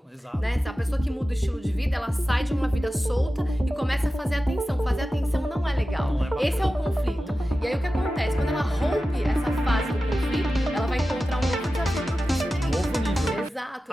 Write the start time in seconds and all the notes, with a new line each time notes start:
0.34 D4, kick
0.45 F4
0.55 D2 D4
0.66 D4
0.77 D4, kick
0.88 D4
0.99 D2 C4
1.10 A4
1.21 D4, kick
1.31 A4
1.42 D2 G4
1.53 D4
1.64 D4, kick
1.75 D4
1.86 D2 C4
1.97 D5
2.08 D4, kick
2.18 F4
2.29 D2 D4, kick
2.40 D4
2.51 D4, kick
2.62 D4
2.73 D2 C4
2.84 A4
2.94 D4, kick
3.05 A4
3.16 D2 G4, kick
3.27 D4
3.38 D4, kick
3.49 D4
3.60 D2 C4
3.71 D5
3.81 D4, kick
3.92 E4
4.03 C2 D4
4.14 D4
4.25 D4, kick
4.36 D4
4.47 C2 C4
4.58 A4
4.68 D4, kick
4.79 A4
4.90 C2 G4
5.01 D4
5.12 D4, kick
5.23 D4
5.34 C2 C4
5.45 D5
5.55 D4, kick
5.66 E4
5.77 C2 D4, kick
5.88 D4
5.99 D4, kick
6.10 D4
6.21 C2 C4
6.31 A4
6.42 D4, kick
6.53 A4
6.64 C2 D4, kick
6.75 D5
6.86 G4, kick
6.97 D5
7.07 C2 E4
7.18 D4
7.29 D3 D4 E4 F4 A4, kick, closed hi-hat
7.40 F4, closed hi-hat
7.51 D2 D4, open hi-hat
7.62 D4, closed hi-hat
7.73 D4, kick, closed hi-hat
7.84 D4, closed hi-hat
7.94 D2 C4, open hi-hat
8.05 A4, closed hi-hat
8.16 D4, kick, closed hi-hat
8.27 A4, closed hi-hat
8.38 D2 G4, open hi-hat
8.49 D4, closed hi-hat
8.60 D4, kick, closed hi-hat
8.71 D4, closed hi-hat
8.81 D2 C4, open hi-hat
8.92 D5, closed hi-hat
9.03 A#3 C4 D4, kick, closed hi-hat
9.14 F4, closed hi-hat
9.25 A#1 D4, kick, open hi-hat
9.36 D4, closed hi-hat
9.47 D4, kick, closed hi-hat
9.58 D4, closed hi-hat
9.68 A#1 C4, open hi-hat
9.79 A4, closed hi-hat
9.90 D4, kick, closed hi-hat
10.01 A4, closed hi-hat
10.12 A#1 G4, kick, open hi-hat
10.23 D4, closed hi-hat
10.34 D4, kick, closed hi-hat
10.45 D4, closed hi-hat
10.55 A#1 C4, open hi-hat
10.66 D5, closed hi-hat
10.77 F3 A3 D4, kick, closed hi-hat
10.88 F4, closed hi-hat
10.99 F2 D4, open hi-hat
11.10 D4, closed hi-hat
11.21 D4, kick, closed hi-hat
11.31 D4, closed hi-hat
11.42 F2 C4, open hi-hat
11.53 A4, closed hi-hat
11.64 D4, kick, closed hi-hat
11.75 A4, closed hi-hat
11.86 F2 G4, open hi-hat
11.97 D4, closed hi-hat
12.08 D4, kick, closed hi-hat
12.18 D4, closed hi-hat
12.29 F2 C4, open hi-hat
12.40 D5, closed hi-hat
12.51 E3 G3 D4, kick, closed hi-hat
12.62 E4, closed hi-hat
12.73 E2 D4, kick, open hi-hat
12.84 D4, closed hi-hat
12.94 D4, kick, closed hi-hat
13.05 D4, closed hi-hat
13.16 E2 C4, open hi-hat
13.27 A4, closed hi-hat
13.38 D4, reverse cymbal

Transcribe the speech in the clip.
conflito. Exato. Né? A pessoa que muda o estilo de vida, ela sai de uma vida solta e começa a fazer atenção. Fazer atenção não é legal. Não é Esse é o conflito. Uhum. E aí o que acontece? Quando ela rompe essa fase do conflito, ela vai encontrar um novo desafio para o crescimento. Um novo nível. Exato.